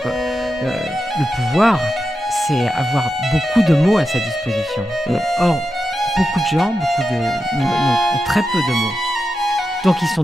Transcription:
\new Staff \with { instrumentName = "Violin" } { \time 3/4 \key dis \phrygian \tempo 4 = 71 <b dis''>8. e''16 fis''16 gis''16 fis''16 e''16 dis''16 fis''16 gis''8 | fis''8. e''16 dis''16 cis''16 dis''16 e''16 dis''16 cis''16 b'16 dis''16 | \key gis \dorian eis''8. fis''16 gis''16 ais''16 gis''16 fis''16 eis''16 dis''16 eis''16 fis''16 | <eis' gis''>8. ais''16 b''16 cis'''16 b''16 ais''16 gis''16 fis''16 gis''16 ais''16 | }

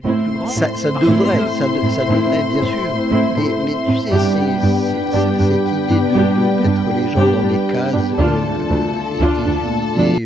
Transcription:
<<
  \new Staff \with { instrumentName = "Violin section" } { \time 4/4 \key a \minor \tempo 4 = 118 <c'' c'''>1~ | <c'' c'''>1 | <b' g''>1~ | <b' g''>1 |
<a' a''>1 | }
  \new Staff \with { instrumentName = "Analog synth pad" } { \time 4/4 \key a \minor <a c' e' e''>1~ | <a c' e' e''>1 | <b d' g' d''>1~ | <b d' g' d''>1 |
<a d' f' d''>1 | }
  \new Staff \with { instrumentName = "Viola section" } { \time 4/4 \key a \minor <c' e'>8 r8 <a c'>8 r8 <c' e'>8 c'8 r8 c'8 | <c' e'>8 r8 <a c'>8 r8 <c' e'>8 c'8 r8 c'8 | <d' g'>8 r8 <b d'>8 r8 <d' g'>8 d'8 r8 d'8 | <d' g'>8 r8 <b d'>8 r8 <d' g'>8 d'8 r8 d'8 |
<d' f'>8 r8 <a d'>8 r8 <d' f'>8 d'8 r8 d'8 | }
  \new Staff \with { instrumentName = "Synth pluck" } { \time 4/4 \key a \minor a8 r8 e'8 r8 a8 a'8 r8 c'8 | a8 r8 e'8 r8 a8 a'8 r8 c'8 | g8 r8 d'8 r8 g8 g'8 r8 b8 | g8 r8 d'8 r8 g8 g'8 r8 b8 |
d8 r8 a8 r8 d8 d'8 r8 f8 | }
  \new Staff \with { instrumentName = "Cello section" } { \clef bass \time 4/4 \key a \minor a,8 r8 a,8 r8 a,8 a,8 r8 a,8 | a,8 r8 a,8 r8 a,8 a,8 r8 a,8 | g,8 r8 g,8 r8 g,8 g,8 r8 g,8 | g,8 r8 g,8 r8 g,8 g,8 r8 g,8 |
d,8 r8 d,8 r8 d,8 d,8 r8 d,8 | }
>>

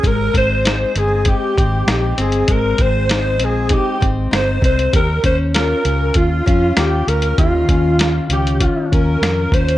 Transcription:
<<
  \new Staff \with { instrumentName = "Alto saxophone" } { \time 4/4 \key aes \major \tempo 4 = 98 bes'8 c''4 aes'8 g'4 g'8 aes'8 | bes'8 c''4 aes'8 g'8 r8 c''8 c''8 | bes'8 c''8 bes'4 f'4 g'8 bes'8 | f'4. g'4 bes'4 c''8 | }
  \new Staff \with { instrumentName = "Nylon-string guitar" } { \time 4/4 \key aes \major aes8 c'8 ees'8 c'8 ees'8 c'8 ees'8 c'8 | aes8 c'8 ees'8 c'8 ees'8 c'8 ees'8 c'8 | g'8 des'8 f'8 des'8 f'8 des'8 f'8 des'8 | <ees g'>8 des'8 f'8 des'8 f'8 des'8 f'8 des'8 | }
  \new Staff \with { instrumentName = "Fingered electric bass" } { \clef bass \time 4/4 \key aes \major aes,,8 aes,,4 g,,8. r16 aes,,8 bes,,8 g,,8 | aes,,8 aes,,4 bes,,8. r16 aes,,8 g,,8 c,8 | ees,8 ees,4 des,8 ees,8 f,8 ees,8 d,8 | ees,8 ees,4 des,8. r16 ees,8 f,8 ees,8 | }
  \new DrumStaff \with { instrumentName = "Drums" } \drummode { \time 4/4 <hh bd>8 <hh bd>8 <hh sn>8 hh8 <hh bd>8 <hh bd>8 <hh sn>8 hh16 hh16 | <hh bd>8 <hh bd>8 <hh sn>8 hh8 <hh bd>8 <hh bd>8 <hh sn>8 <hh bd>16 hh16 | <hh bd>8 <hh bd>8 <hh sn>8 hh8 <hh bd>8 <hh bd>8 <hh sn>8 hh16 hh16 | <hh bd>8 <hh bd>8 <hh sn>8 hh16 hh16 <hh bd>8 <hh bd>8 <hh sn>8 <hh bd>16 hh16 | }
>>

